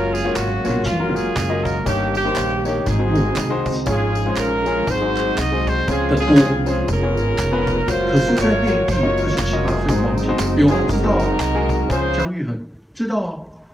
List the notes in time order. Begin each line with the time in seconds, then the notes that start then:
Already playing: F#1 F#3 G#3 A#3 C#4 F4 F#4 A#4 C#5
0.14 G#4, tambourine
0.24 A#3 F4 F#4 C#5
0.35 G#1 A#3 C#4 F#4, cajon slap, clap, tambourine
0.65 A#1 A#3 F4 F#4 C#5, tambourine
0.75 cajon slap
0.85 F#1 A#3 C#4 F4, cajon bass, tambourine
1.00 A#3 F4 F#4 A#4
1.15 C#4 F4 G#4, cajon slap, tambourine
1.36 F#1, cajon bass, cajon slap, clap, tambourine
1.49 A#3 F4 F#4 D#5
1.64 A#4, cajon bass, tambourine
1.76 cajon slap
1.85 G1 G2 D#3 A#3 C#4 D#4 G4 C#5, cajon bass, tambourine
2.15 A#3 C#4 G4, tambourine
2.25 A#3 D#4 G4 C5
2.36 A#1, cajon slap, clap, tambourine
2.65 A#3 D#4 G4 C#5, cajon slap, tambourine
2.86 G#1 G#2 G#3 C4 D#4 F#4 G#4, cajon bass, tambourine
2.99 G#3 D#4 F#4 C5
3.15 cajon slap, tambourine
3.36 C2, cajon bass, cajon slap, clap, tambourine
3.50 G#3 D#4 F#4 C5
3.66 C#2, cajon bass, tambourine
3.76 cajon slap
3.86 G#1 G#2 F3 G#3 C#4 F4 G#4 C#5, cajon bass, tambourine
4.15 tambourine
4.26 G#3 C#4 F4 C5
4.37 A#1 C#4 F4 A#4, cajon slap, clap, tambourine
4.66 G#3 C#4 F4 G#4, tambourine
4.75 cajon slap
4.87 G#1 G#2 F#3 C4 D#4 F#4 G#4 C5, cajon bass, tambourine
5.01 G#3 D#4 F#4 C5
5.17 cajon slap, clap, tambourine
5.38 C2 D#5, cajon bass, cajon slap, clap, tambourine
5.52 G#3 D#4 F#4 C5
5.67 C5, cajon bass, tambourine
5.88 C#2 C#3 F3 G#3 C4 C#4 F4 G#4 C5, cajon bass, tambourine
6.17 C4 F4 G#4, cajon slap, tambourine
6.27 G#3 C#4 F4 C5
6.37 C2, cajon slap, clap, tambourine
6.66 G#3 C#4 F4 G#4 C5, cajon slap, tambourine
6.88 F1 G#3 B3 A#4, cajon bass, tambourine
6.92 C#4
7.02 B3 F4 G#4 C#5
7.17 G#1, tambourine
7.38 F1, cajon bass, cajon slap, clap, tambourine
7.52 B3 F4 G#4 B4
7.67 cajon bass, tambourine
7.77 cajon slap
7.87 F#1 F#3 A#3 F4 F#4 C5 C#5, cajon bass, tambourine
7.91 F4
8.16 cajon slap, tambourine
8.28 A#3 F4 F#4 A#4
8.37 G#1 F4 C#5, cajon slap, clap, tambourine
8.42 A#4
8.66 A#3 F4 F#4 C#5, tambourine
8.77 cajon slap
8.88 F#1 F4 A#4 C#5, cajon bass, tambourine
9.02 F#3 A#3 F4 D#5
9.17 cajon slap, tambourine
9.38 F1 C#5, cajon bass, cajon slap, clap, tambourine
9.53 A#3 F4 F#4 D#5
9.68 C4 D#4 G#4, cajon bass, tambourine
9.77 cajon slap
9.89 G#1 G#2 F#3 G#3 C4 D#4 F#4 G#4 C5, cajon bass, tambourine
10.18 cajon slap, tambourine
10.28 G#3 D#4 F#4 C5
10.39 F#1, cajon slap, clap, tambourine
10.68 G#3 D#4 F#4 G#4 C5, tambourine
10.78 cajon slap
10.89 F#1 D#4 F#4 A#4, cajon bass, tambourine
11.03 G#3 D#4 F#4 C5
11.18 cajon slap, tambourine
11.39 C2, cajon bass, cajon slap, clap, tambourine
11.55 G#3 D#4 F#4 G#4
11.69 cajon bass, tambourine
11.89 C#2 C#3 F3 G#3 C#4 F4 G#4 C5, cajon bass, tambourine
12.19 cajon slap, tambourine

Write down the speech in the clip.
呃年轻人，你们听过王杰？嗯没有的多。可是，在内地二十七八岁，王杰有啊，知道姜育恒，知道，